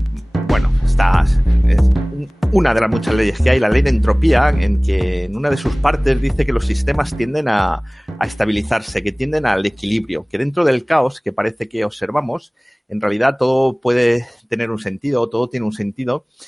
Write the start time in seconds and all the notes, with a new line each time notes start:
0.17 shaker
0.35 low conga
0.49 F1, kick, snare, shaker
0.81 F1
1.14 F1, kick, shaker
1.46 A#1
1.63 A#1
1.78 C2, kick, shaker
1.96 low conga
2.43 kick, shaker
2.75 shaker
2.92 low conga
3.07 kick, snare, shaker
3.39 D#2
3.72 C2, kick, shaker
4.36 kick, shaker
4.53 low conga
5.01 kick, shaker
5.33 shaker
5.51 low conga
5.65 G1, kick, snare, shaker
5.97 G1
6.30 kick, shaker
6.62 C2
6.94 A#1, kick, shaker
7.12 low conga
7.59 kick, shaker
7.91 shaker
8.08 low conga
8.23 kick, snare, shaker
8.56 D2
8.88 A#1, kick, shaker
9.52 kick, shaker
9.70 low conga
9.85 shaker
10.17 kick, shaker
10.50 shaker
10.67 low conga
10.81 kick, snare, shaker
11.14 shaker
11.46 A#1, kick, shaker
11.79 shaker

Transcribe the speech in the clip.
bueno, está, es una de las muchas leyes que hay, la ley de entropía, en que en una de sus partes dice que los sistemas tienden a, estabilizarse, que tienden al equilibrio, que dentro del caos que parece que observamos, en realidad todo puede tener un sentido, todo tiene un sentido,